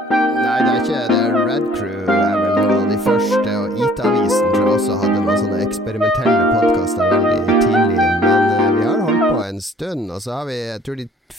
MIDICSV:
0, 0, Header, 1, 3, 480
1, 0, Start_track
1, 0, Key_signature, -3, "major"
1, 0, Tempo, 491803
1, 105, Time_signature, 4, 2, 24, 8
1, 9197, End_track
2, 0, Start_track
2, 0, Title_t, "Analog synth lead"
2, 0, Program_c, 0, 81
2, 104, Note_on_c, 0, 79, 99
2, 294, Note_off_c, 0, 79, 0
2, 345, Note_on_c, 0, 79, 81
2, 796, Note_off_c, 0, 79, 0
2, 1303, Note_on_c, 0, 75, 80
2, 1398, Note_off_c, 0, 75, 0
2, 2026, Note_on_c, 0, 77, 99
2, 2215, Note_off_c, 0, 77, 0
2, 2265, Note_on_c, 0, 75, 78
2, 2717, Note_off_c, 0, 75, 0
2, 2985, Note_on_c, 0, 70, 93
2, 3174, Note_off_c, 0, 70, 0
2, 3224, Note_on_c, 0, 72, 86
2, 3319, Note_off_c, 0, 72, 0
2, 3704, Note_on_c, 0, 70, 81
2, 3799, Note_off_c, 0, 70, 0
2, 3941, Note_on_c, 0, 68, 94
2, 4132, Note_off_c, 0, 68, 0
2, 4185, Note_on_c, 0, 72, 82
2, 4636, Note_off_c, 0, 72, 0
2, 5140, Note_on_c, 0, 75, 83
2, 5237, Note_off_c, 0, 75, 0
2, 5858, Note_on_c, 0, 75, 102
2, 6050, Note_off_c, 0, 75, 0
2, 6104, Note_on_c, 0, 77, 80
2, 6556, Note_off_c, 0, 77, 0
2, 6820, Note_on_c, 0, 75, 86
2, 7012, Note_off_c, 0, 75, 0
2, 7059, Note_on_c, 0, 75, 80
2, 7156, Note_off_c, 0, 75, 0
2, 7542, Note_on_c, 0, 79, 77
2, 7638, Note_off_c, 0, 79, 0
2, 7783, Note_on_c, 0, 79, 102
2, 7973, Note_off_c, 0, 79, 0
2, 8025, Note_on_c, 0, 79, 85
2, 8476, Note_off_c, 0, 79, 0
2, 8984, Note_on_c, 0, 75, 80
2, 9079, Note_off_c, 0, 75, 0
2, 9197, End_track
3, 0, Start_track
3, 0, Title_t, "Synth keys"
3, 0, Program_c, 1, 88
3, 101, Note_on_c, 1, 58, 72
3, 102, Note_on_c, 1, 60, 67
3, 104, Note_on_c, 1, 63, 67
3, 106, Note_on_c, 1, 67, 82
3, 419, Note_off_c, 1, 58, 0
3, 419, Note_off_c, 1, 60, 0
3, 420, Note_off_c, 1, 63, 0
3, 421, Note_off_c, 1, 67, 0
3, 582, Note_on_c, 1, 58, 80
3, 584, Note_on_c, 1, 60, 71
3, 586, Note_on_c, 1, 63, 74
3, 588, Note_on_c, 1, 65, 89
3, 663, Note_off_c, 1, 58, 0
3, 663, Note_off_c, 1, 60, 0
3, 664, Note_off_c, 1, 63, 0
3, 665, Note_off_c, 1, 65, 0
3, 702, Note_on_c, 1, 58, 71
3, 704, Note_on_c, 1, 60, 69
3, 706, Note_on_c, 1, 63, 66
3, 707, Note_on_c, 1, 67, 78
3, 940, Note_off_c, 1, 58, 0
3, 941, Note_off_c, 1, 60, 0
3, 942, Note_off_c, 1, 63, 0
3, 942, Note_off_c, 1, 67, 0
3, 1065, Note_on_c, 1, 58, 88
3, 1065, Note_on_c, 1, 60, 78
3, 1067, Note_on_c, 1, 63, 76
3, 1069, Note_on_c, 1, 65, 96
3, 1695, Note_off_c, 1, 60, 0
3, 1696, Note_off_c, 1, 58, 0
3, 1696, Note_off_c, 1, 63, 0
3, 1697, Note_off_c, 1, 65, 0
3, 2025, Note_on_c, 1, 56, 74
3, 2027, Note_on_c, 1, 60, 70
3, 2029, Note_on_c, 1, 63, 72
3, 2031, Note_on_c, 1, 67, 82
3, 2340, Note_off_c, 1, 56, 0
3, 2341, Note_off_c, 1, 60, 0
3, 2342, Note_off_c, 1, 63, 0
3, 2343, Note_off_c, 1, 67, 0
3, 2503, Note_on_c, 1, 56, 81
3, 2505, Note_on_c, 1, 60, 73
3, 2506, Note_on_c, 1, 63, 76
3, 2506, Note_on_c, 1, 70, 86
3, 2583, Note_off_c, 1, 56, 0
3, 2584, Note_off_c, 1, 60, 0
3, 2585, Note_off_c, 1, 63, 0
3, 2585, Note_off_c, 1, 70, 0
3, 2625, Note_on_c, 1, 56, 71
3, 2626, Note_on_c, 1, 60, 70
3, 2628, Note_on_c, 1, 63, 64
3, 2629, Note_on_c, 1, 67, 84
3, 2861, Note_off_c, 1, 56, 0
3, 2862, Note_off_c, 1, 60, 0
3, 2863, Note_off_c, 1, 63, 0
3, 2864, Note_off_c, 1, 67, 0
3, 2984, Note_on_c, 1, 56, 72
3, 2984, Note_on_c, 1, 60, 64
3, 2987, Note_on_c, 1, 63, 66
3, 2989, Note_on_c, 1, 70, 80
3, 3615, Note_off_c, 1, 56, 0
3, 3615, Note_off_c, 1, 60, 0
3, 3617, Note_off_c, 1, 63, 0
3, 3618, Note_off_c, 1, 70, 0
3, 3942, Note_on_c, 1, 56, 76
3, 3944, Note_on_c, 1, 60, 70
3, 3946, Note_on_c, 1, 63, 66
3, 3947, Note_on_c, 1, 65, 88
3, 4259, Note_off_c, 1, 56, 0
3, 4260, Note_off_c, 1, 60, 0
3, 4261, Note_off_c, 1, 63, 0
3, 4261, Note_off_c, 1, 65, 0
3, 4424, Note_on_c, 1, 56, 78
3, 4425, Note_on_c, 1, 60, 74
3, 4426, Note_on_c, 1, 63, 76
3, 4429, Note_on_c, 1, 67, 85
3, 4503, Note_off_c, 1, 56, 0
3, 4504, Note_off_c, 1, 60, 0
3, 4505, Note_off_c, 1, 63, 0
3, 4506, Note_off_c, 1, 67, 0
3, 4544, Note_on_c, 1, 56, 72
3, 4546, Note_on_c, 1, 60, 70
3, 4548, Note_on_c, 1, 63, 68
3, 4550, Note_on_c, 1, 67, 81
3, 4781, Note_off_c, 1, 56, 0
3, 4782, Note_off_c, 1, 60, 0
3, 4783, Note_off_c, 1, 63, 0
3, 4784, Note_off_c, 1, 67, 0
3, 4903, Note_on_c, 1, 56, 84
3, 4903, Note_on_c, 1, 60, 76
3, 4904, Note_on_c, 1, 63, 81
3, 4907, Note_on_c, 1, 67, 92
3, 5534, Note_off_c, 1, 56, 0
3, 5534, Note_off_c, 1, 60, 0
3, 5535, Note_off_c, 1, 63, 0
3, 5536, Note_off_c, 1, 67, 0
3, 6102, Note_on_c, 1, 58, 81
3, 6103, Note_on_c, 1, 63, 73
3, 6104, Note_on_c, 1, 65, 68
3, 6106, Note_on_c, 1, 67, 89
3, 6340, Note_off_c, 1, 58, 0
3, 6341, Note_off_c, 1, 63, 0
3, 6341, Note_off_c, 1, 65, 0
3, 6342, Note_off_c, 1, 67, 0
3, 6460, Note_on_c, 1, 58, 74
3, 6460, Note_on_c, 1, 63, 70
3, 6463, Note_on_c, 1, 65, 69
3, 6464, Note_on_c, 1, 70, 84
3, 6778, Note_off_c, 1, 58, 0
3, 6778, Note_off_c, 1, 63, 0
3, 6779, Note_off_c, 1, 65, 0
3, 6780, Note_off_c, 1, 70, 0
3, 6940, Note_on_c, 1, 58, 75
3, 6942, Note_on_c, 1, 63, 68
3, 6944, Note_on_c, 1, 65, 71
3, 6944, Note_on_c, 1, 67, 86
3, 7179, Note_off_c, 1, 58, 0
3, 7180, Note_off_c, 1, 63, 0
3, 7181, Note_off_c, 1, 65, 0
3, 7181, Note_off_c, 1, 67, 0
3, 7300, Note_on_c, 1, 58, 96
3, 7302, Note_on_c, 1, 63, 86
3, 7303, Note_on_c, 1, 65, 86
3, 7305, Note_on_c, 1, 67, 105
3, 7776, Note_off_c, 1, 58, 0
3, 7776, Note_off_c, 1, 63, 0
3, 7777, Note_off_c, 1, 65, 0
3, 7778, Note_off_c, 1, 67, 0
3, 8022, Note_on_c, 1, 58, 80
3, 8024, Note_on_c, 1, 63, 74
3, 8025, Note_on_c, 1, 65, 75
3, 8026, Note_on_c, 1, 67, 90
3, 8260, Note_off_c, 1, 58, 0
3, 8261, Note_off_c, 1, 63, 0
3, 8262, Note_off_c, 1, 65, 0
3, 8262, Note_off_c, 1, 67, 0
3, 8380, Note_on_c, 1, 58, 81
3, 8380, Note_on_c, 1, 63, 73
3, 8382, Note_on_c, 1, 65, 76
3, 8385, Note_on_c, 1, 67, 86
3, 8698, Note_off_c, 1, 58, 0
3, 8698, Note_off_c, 1, 63, 0
3, 8699, Note_off_c, 1, 65, 0
3, 8700, Note_off_c, 1, 67, 0
3, 8860, Note_on_c, 1, 58, 77
3, 8861, Note_on_c, 1, 63, 70
3, 8863, Note_on_c, 1, 65, 68
3, 8865, Note_on_c, 1, 70, 84
3, 9099, Note_off_c, 1, 58, 0
3, 9100, Note_off_c, 1, 63, 0
3, 9100, Note_off_c, 1, 65, 0
3, 9101, Note_off_c, 1, 70, 0
3, 9197, End_track
0, 0, End_of_file